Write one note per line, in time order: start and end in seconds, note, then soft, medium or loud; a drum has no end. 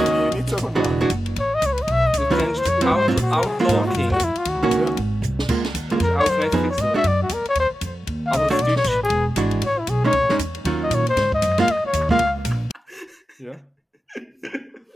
0.00 0.31 D#3 medium
0.00 0.31 A#3 medium
0.00 0.31 C#4 medium
0.00 0.31 F#4 medium
0.00 0.34 D#5 medium
0.06 0.31 C#2 medium
0.06 kick soft
0.06 hi-hat pedal soft
0.06 ride medium
0.32 0.57 B1 medium
0.32 kick soft
0.32 ride medium
0.47 snare soft
0.47 ride soft
0.57 0.83 A1 medium
0.57 kick soft
0.57 hi-hat pedal medium
0.57 ride medium
0.75 0.99 E3 medium
0.75 0.99 G#3 medium
0.75 1.00 D4 medium
0.75 1.00 F#4 medium
0.84 1.09 E1 medium
0.84 kick soft
0.84 ride medium
1.01 1.10 E3 medium
1.01 1.10 G#3 medium
1.01 1.10 D4 medium
1.01 1.10 F#4 medium
1.10 1.35 F#1 medium
1.10 kick soft
1.10 hi-hat pedal soft
1.10 ride medium
1.26 ride soft
1.36 1.61 A1 medium
1.36 1.56 C#5 medium
1.36 kick soft
1.36 ride medium
1.55 1.67 D#5 loud
1.62 1.87 C#2 medium
1.62 kick soft
1.62 hi-hat pedal medium
1.62 ride medium
1.66 1.75 C#5 medium
1.73 1.84 B4 medium
1.78 ride soft
1.82 1.93 D#5 medium
1.87 2.12 B1 medium
1.87 kick soft
1.87 ride medium
1.92 2.08 E5 loud
2.07 2.19 D#5 medium
2.13 2.39 C#2 medium
2.13 kick soft
2.13 hi-hat pedal medium
2.13 ride medium
2.18 2.34 C#5 medium
2.30 2.39 D#3 medium
2.30 2.39 F#3 medium
2.30 2.40 C#4 medium
2.30 2.40 F4 medium
2.30 2.44 B4 medium
2.39 2.65 D#2 medium
2.39 2.59 A#4 medium
2.39 kick soft
2.39 ride medium
2.58 2.70 C5 medium
2.65 2.90 F2 medium
2.65 2.83 C#5 loud
2.65 kick soft
2.65 hi-hat pedal medium
2.65 ride medium
2.81 2.90 F#3 medium
2.81 2.91 C4 medium
2.81 2.91 F4 medium
2.81 2.96 B4 medium
2.81 ride medium
2.91 3.16 G#2 medium
2.91 kick soft
2.95 3.09 C5 loud
3.08 3.17 F#3 medium
3.08 3.17 C4 medium
3.08 3.23 D#4 medium
3.08 3.17 F4 medium
3.17 3.42 A#2 medium
3.17 kick soft
3.17 hi-hat pedal medium
3.17 ride medium
3.21 3.35 F#4 medium
3.33 3.48 A#4 medium
3.33 ride soft
3.43 3.68 C#3 medium
3.43 3.61 G#4 medium
3.43 kick soft
3.43 ride medium
3.60 3.93 G#3 medium
3.60 3.93 A#3 medium
3.60 3.94 F4 medium
3.60 3.74 F4 medium
3.68 3.94 G#2 medium
3.68 3.86 D#4 medium
3.68 kick soft
3.68 hi-hat pedal medium
3.68 ride medium
3.87 3.99 F#4 medium
3.95 4.19 F#2 medium
3.95 4.12 F4 medium
3.95 kick soft
3.95 ride medium
4.10 4.25 F#4 loud
4.10 kick medium
4.20 4.35 F2 medium
4.20 kick soft
4.20 hi-hat pedal medium
4.20 ride medium
4.24 4.39 E4 medium
4.36 4.50 F4 medium
4.36 muted upright bass stroke soft
4.36 ride soft
4.45 4.55 D#2 medium
4.45 4.99 F#4 medium
4.45 kick soft
4.45 ride medium
4.55 4.62 C#2 medium
4.63 4.70 A#1 medium
4.63 4.96 D#3 medium
4.63 4.96 A#3 medium
4.63 4.97 C#4 medium
4.63 4.97 F#4 medium
4.71 4.96 C#2 medium
4.71 kick soft
4.71 hi-hat pedal medium
4.71 ride medium
4.87 ride soft
4.97 5.21 G#1 medium
4.97 kick soft
4.97 ride medium
5.22 5.48 C2 loud
5.22 hi-hat pedal medium
5.39 snare medium
5.48 5.74 C#2 medium
5.48 5.64 G#3 soft
5.48 5.64 A#3 soft
5.48 5.64 F4 soft
5.48 kick medium
5.48 crash medium
5.65 snare soft
5.65 ride soft
5.74 5.99 D#2 medium
5.74 kick soft
5.74 hi-hat pedal medium
5.74 ride medium
5.90 6.00 G#3 soft
5.90 6.01 A#3 medium
5.90 6.01 F4 medium
5.90 ride soft
6.00 6.25 F2 medium
6.00 6.17 A#4 medium
6.00 kick soft
6.00 ride medium
6.19 6.31 C#5 loud
6.26 6.51 F#2 medium
6.26 6.46 C5 medium
6.26 kick soft
6.26 hi-hat pedal medium
6.26 ride medium
6.41 6.57 A#4 medium
6.41 ride soft
6.52 6.77 F2 medium
6.52 6.67 F3 medium
6.52 6.67 B3 soft
6.52 6.67 D#4 medium
6.52 6.67 G#4 medium
6.52 6.70 B4 medium
6.52 kick soft
6.52 ride medium
6.70 6.83 C#5 medium
6.78 6.93 G#2 medium
6.78 6.95 D#5 medium
6.78 kick soft
6.78 hi-hat pedal medium
6.78 ride medium
6.94 7.03 G#3 medium
6.94 7.04 D4 medium
6.94 7.04 F#4 medium
6.94 7.09 E5 medium
6.94 muted upright bass stroke soft
7.04 7.29 F#2 medium
7.04 7.21 D5 medium
7.04 kick soft
7.04 ride medium
7.23 7.35 F#4 medium
7.29 7.44 E2 medium
7.29 7.47 A#4 medium
7.29 kick soft
7.29 hi-hat pedal medium
7.29 ride medium
7.45 7.57 C#5 loud
7.45 muted upright bass stroke soft
7.45 ride soft
7.55 7.70 D#2 medium
7.55 kick soft
7.55 ride medium
7.60 7.68 C5 medium
7.81 8.06 F2 medium
7.81 kick soft
7.81 hi-hat pedal medium
7.81 ride medium
8.07 8.32 D#2 medium
8.07 kick soft
8.07 ride medium
8.26 8.38 F5 medium
8.33 8.58 C2 medium
8.33 8.50 D#5 medium
8.33 kick soft
8.33 hi-hat pedal medium
8.33 ride medium
8.48 8.59 A3 medium
8.48 8.59 D4 medium
8.48 8.59 F#4 medium
8.48 8.64 C#5 medium
8.48 ride soft
8.58 8.84 B1 medium
8.58 8.76 D5 medium
8.58 kick soft
8.58 ride medium
8.68 snare soft
8.76 8.90 C#5 medium
8.76 snare soft
8.84 9.09 A1 medium
8.84 9.02 B4 medium
8.84 kick soft
8.84 hi-hat pedal medium
8.84 ride medium
9.03 9.26 G#4 medium
9.10 9.35 E1 medium
9.10 kick soft
9.10 ride medium
9.36 9.61 G#1 medium
9.36 9.62 E3 medium
9.36 9.62 G#3 medium
9.36 9.63 D4 medium
9.36 9.63 F#4 medium
9.36 kick soft
9.36 hi-hat pedal medium
9.36 ride medium
9.51 ride soft
9.61 9.87 A1 medium
9.61 kick soft
9.61 ride medium
9.65 9.80 C#5 medium
9.79 9.91 E4 medium
9.87 10.12 B1 medium
9.87 10.04 G#4 medium
9.87 kick soft
9.87 hi-hat pedal medium
9.87 ride medium
10.04 10.13 G#3 medium
10.04 10.13 C#4 medium
10.04 10.14 D#4 medium
10.04 10.38 C#5 loud
10.13 10.21 C#2 medium
10.13 kick soft
10.13 ride medium
10.21 10.29 A1 medium
10.29 10.38 G#1 medium
10.29 10.39 G#3 medium
10.29 10.39 C#4 medium
10.29 10.39 D#4 medium
10.29 snare soft
10.39 10.64 E2 medium
10.39 kick soft
10.39 hi-hat pedal medium
10.39 ride medium
10.55 ride soft
10.64 10.90 D#2 medium
10.64 11.04 D#3 soft
10.64 11.04 F#3 medium
10.64 11.04 C#4 medium
10.64 11.04 F4 medium
10.64 kick soft
10.64 ride medium
10.83 10.96 D#5 medium
10.90 11.15 A#2 medium
10.90 kick soft
10.90 hi-hat pedal medium
10.90 ride medium
10.94 11.08 C#5 medium
11.07 11.32 C5 medium
11.07 ride soft
11.17 11.41 G#2 medium
11.17 kick soft
11.17 snare soft
11.17 ride medium
11.32 11.57 D#5 medium
11.32 kick medium
11.42 11.67 F#2 loud
11.42 kick soft
11.42 hi-hat pedal medium
11.42 ride medium
11.58 11.67 G#3 medium
11.58 11.68 A#3 medium
11.58 11.68 F4 medium
11.58 11.73 F5 loud
11.58 snare soft
11.58 ride soft
11.67 11.82 F2 medium
11.67 kick soft
11.67 ride medium
11.71 11.85 D#5 medium
11.84 12.09 C#5 medium
11.84 muted upright bass stroke soft
11.93 12.18 D#2 loud
11.93 kick soft
11.93 hi-hat pedal medium
11.93 ride medium
12.09 12.19 G#3 medium
12.09 12.19 A#3 medium
12.09 12.20 F4 medium
12.09 12.34 F5 loud
12.09 kick medium
12.19 12.44 C#2 medium
12.19 kick soft
12.19 ride medium
12.45 12.69 A#1 medium
12.45 kick soft
12.45 hi-hat pedal medium
12.45 ride medium